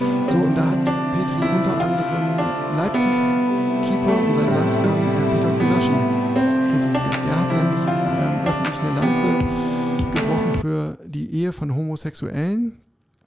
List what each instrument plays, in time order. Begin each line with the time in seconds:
Already playing: string section C3 E3 B3 D4, grand piano G3 A3 B3
0.28 string section C3 F3 A3, grand piano D3 F3 C4
0.87 grand piano D4
1.42 grand piano E4
1.80 grand piano F4
2.38 grand piano D4
2.94 grand piano B3
3.33 string section G3 E4
4.08 grand piano A3
4.47 grand piano A2 G3 C4
4.84 grand piano G3
5.60 grand piano B3
6.36 string section F3 D4, grand piano C4
6.95 grand piano D4
7.13 clap
7.50 grand piano D3 F3 C4 E4
7.88 grand piano F4
8.46 grand piano D4
8.66 clap
9.02 grand piano C3 E3 B3, string section E3 B3
9.40 kick
9.99 kick
10.16 grand piano A3, clap
10.54 kick